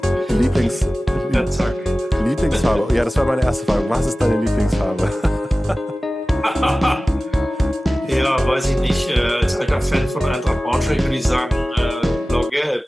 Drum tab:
HH |x-xx--xxx-xx--xx|x-xx--xxx-xx--xx|x-xx--xxx-xx----|x-xx--xxx-xx--xx|
SD |----o-------o---|----o-------o---|----o-----------|----o-------o---|
BD |------o-o-o-----|o-----o-o-o-----|--------o-o-----|o-----o-o-o-----|

HH |x-xx--xxx-xx--xx|x-xx--xxx-xx--xx|
SD |----o-------o---|----o-------o---|
BD |------o-o-o-----|o-----o-o-o-----|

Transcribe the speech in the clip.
Lieblings, ja, zack. Lieblingsfarbe. Ja, das war meine erste Frage. Was ist deine Lieblingsfarbe? Ja, weiß ich nicht. Äh, als alter Fan von Eintracht Braunschweig würde ich sagen äh, blau-gelb,